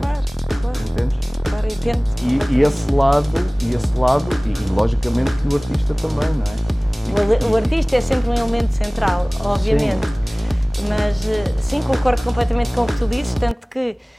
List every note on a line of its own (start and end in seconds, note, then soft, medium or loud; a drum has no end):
0.03 kick loud
0.03 closed hi-hat medium
0.03 tambourine soft
0.15 closed hi-hat soft
0.15 tambourine soft
0.27 open hi-hat loud
0.27 tambourine medium
0.39 closed hi-hat medium
0.39 tambourine soft
0.51 kick loud
0.51 snare loud
0.51 closed hi-hat medium
0.51 tambourine soft
0.63 closed hi-hat soft
0.63 tambourine soft
0.74 snare soft
0.74 open hi-hat loud
0.74 tambourine medium
0.86 closed hi-hat medium
0.86 tambourine soft
0.98 kick loud
0.98 closed hi-hat medium
0.98 tambourine soft
1.10 closed hi-hat soft
1.22 open hi-hat loud
1.22 tambourine medium
1.34 closed hi-hat medium
1.34 tambourine soft
1.46 kick loud
1.46 snare loud
1.46 closed hi-hat medium
1.46 tambourine soft
1.58 closed hi-hat soft
1.58 tambourine soft
1.70 open hi-hat loud
1.70 tambourine medium
1.82 closed hi-hat medium
1.82 tambourine soft
1.94 kick loud
1.94 closed hi-hat medium
1.94 tambourine soft
2.05 closed hi-hat soft
2.05 tambourine soft
2.17 open hi-hat loud
2.17 ride medium
2.17 tambourine medium
2.29 closed hi-hat medium
2.29 tambourine soft
2.41 kick loud
2.41 snare loud
2.41 closed hi-hat medium
2.41 tambourine soft
2.53 closed hi-hat soft
2.53 tambourine soft
2.65 open hi-hat loud
2.65 ride medium
2.65 tambourine medium
2.77 closed hi-hat medium
2.77 tambourine soft
2.89 kick loud
2.89 closed hi-hat medium
2.89 tambourine soft
3.01 closed hi-hat soft
3.12 open hi-hat loud
3.12 ride medium
3.12 tambourine medium
3.24 closed hi-hat medium
3.24 tambourine soft
3.36 kick loud
3.36 snare loud
3.36 closed hi-hat medium
3.36 tambourine soft
3.48 closed hi-hat soft
3.48 tambourine soft
3.60 open hi-hat loud
3.60 ride medium
3.60 tambourine medium
3.72 closed hi-hat medium
3.72 tambourine soft
3.84 5.72 B1 medium
3.84 kick loud
3.84 closed hi-hat medium
3.84 tambourine soft
3.96 closed hi-hat soft
3.96 tambourine soft
4.08 open hi-hat loud
4.08 ride medium
4.08 tambourine medium
4.20 closed hi-hat medium
4.20 tambourine soft
4.31 kick loud
4.31 snare loud
4.31 closed hi-hat medium
4.31 tambourine soft
4.43 closed hi-hat soft
4.43 tambourine soft
4.55 snare soft
4.55 open hi-hat loud
4.55 ride medium
4.55 tambourine medium
4.67 closed hi-hat medium
4.67 tambourine soft
4.79 kick loud
4.79 closed hi-hat medium
4.79 tambourine soft
4.91 closed hi-hat soft
5.03 open hi-hat loud
5.03 ride medium
5.03 tambourine medium
5.15 closed hi-hat medium
5.15 tambourine soft
5.27 kick loud
5.27 snare loud
5.27 closed hi-hat medium
5.27 tambourine soft
5.39 closed hi-hat soft
5.39 tambourine soft
5.51 open hi-hat loud
5.51 ride medium
5.51 tambourine medium
5.62 closed hi-hat medium
5.62 tambourine soft
5.74 kick loud
5.74 closed hi-hat medium
5.74 tambourine soft
5.86 closed hi-hat soft
5.86 tambourine soft
5.98 open hi-hat loud
5.98 ride medium
5.98 tambourine medium
6.10 closed hi-hat medium
6.10 tambourine soft
6.22 kick loud
6.22 snare loud
6.22 closed hi-hat medium
6.22 tambourine soft
6.34 closed hi-hat soft
6.34 tambourine soft
6.46 open hi-hat loud
6.46 ride medium
6.46 tambourine medium
6.58 closed hi-hat soft
6.58 tambourine soft
6.70 kick loud
6.70 closed hi-hat medium
6.70 tambourine soft
6.82 closed hi-hat soft
6.93 open hi-hat loud
6.93 ride medium
6.93 tambourine medium
7.05 closed hi-hat soft
7.05 tambourine soft
7.17 kick loud
7.17 snare loud
7.17 closed hi-hat medium
7.17 tambourine soft
7.29 closed hi-hat soft
7.29 tambourine soft
7.41 open hi-hat loud
7.41 ride medium
7.41 tambourine medium
7.53 closed hi-hat soft
7.53 tambourine soft
7.65 kick loud
7.65 closed hi-hat medium
7.65 tambourine soft
7.77 closed hi-hat soft
7.77 tambourine soft
7.89 open hi-hat loud
7.89 ride medium
7.89 tambourine medium
8.00 closed hi-hat soft
8.00 tambourine soft
8.12 kick loud
8.12 snare loud
8.12 closed hi-hat soft
8.12 tambourine soft
8.24 closed hi-hat soft
8.24 tambourine soft
8.36 snare soft
8.36 open hi-hat loud
8.36 ride medium
8.36 tambourine medium
8.48 closed hi-hat medium
8.48 tambourine soft
8.60 kick loud
8.60 closed hi-hat medium
8.60 tambourine soft
8.72 closed hi-hat soft
8.84 open hi-hat loud
8.84 ride medium
8.84 tambourine medium
8.96 closed hi-hat soft
8.96 tambourine soft
9.08 kick loud
9.08 snare loud
9.08 closed hi-hat medium
9.08 tambourine soft
9.20 closed hi-hat soft
9.20 tambourine soft
9.32 open hi-hat loud
9.32 ride medium
9.32 tambourine medium
9.44 closed hi-hat soft
9.44 tambourine soft
9.55 kick loud
9.55 closed hi-hat medium
9.55 tambourine soft
9.67 closed hi-hat soft
9.67 tambourine soft
9.79 open hi-hat loud
9.79 ride medium
9.79 tambourine medium
9.91 closed hi-hat soft
9.91 tambourine soft
10.03 kick loud
10.03 snare loud
10.03 closed hi-hat soft
10.03 tambourine soft
10.15 closed hi-hat soft
10.15 tambourine soft
10.27 open hi-hat loud
10.27 ride medium
10.27 tambourine medium
10.39 closed hi-hat soft
10.39 tambourine soft
10.51 kick loud
10.51 closed hi-hat medium
10.51 tambourine soft
10.62 closed hi-hat soft
10.74 open hi-hat loud
10.74 ride medium
10.74 tambourine medium
10.86 closed hi-hat medium
10.86 tambourine soft
10.98 kick loud
10.98 snare loud
10.98 closed hi-hat medium
10.98 tambourine soft
11.10 closed hi-hat soft
11.10 tambourine soft
11.22 open hi-hat loud
11.22 ride medium
11.22 tambourine medium
11.34 closed hi-hat medium
11.34 tambourine soft
11.46 13.34 B1 medium
11.46 kick loud
11.46 closed hi-hat medium
11.46 tambourine soft
11.58 closed hi-hat soft
11.58 tambourine soft
11.70 open hi-hat loud
11.70 ride medium
11.70 tambourine medium
11.82 closed hi-hat medium
11.82 tambourine soft
11.93 kick loud
11.93 snare loud
11.93 closed hi-hat medium
11.93 tambourine soft
12.05 closed hi-hat soft
12.05 tambourine soft
12.17 snare soft
12.17 open hi-hat loud
12.17 ride medium
12.17 tambourine medium
12.29 closed hi-hat medium
12.29 tambourine soft
12.41 kick loud
12.41 closed hi-hat medium
12.41 tambourine soft
12.53 closed hi-hat soft
12.65 open hi-hat loud
12.65 ride medium
12.65 tambourine medium
12.77 closed hi-hat medium
12.77 tambourine soft
12.89 kick loud
12.89 snare loud
12.89 closed hi-hat medium
12.89 tambourine soft
13.01 closed hi-hat soft
13.01 tambourine soft
13.13 open hi-hat loud
13.13 ride medium
13.13 tambourine medium
13.25 closed hi-hat medium
13.25 tambourine soft
13.36 kick loud
13.36 closed hi-hat medium
13.36 tambourine soft
13.48 closed hi-hat soft